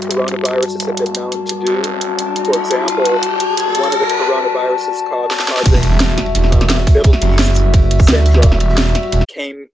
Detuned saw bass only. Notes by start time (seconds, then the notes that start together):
0.11 E1
0.80 E1
1.67 F#1
2.53 D2
2.88 E1
3.57 E1
4.09 E2
5.66 E1
6.35 E1
7.22 F#1
8.08 D2
8.43 E1
9.12 E1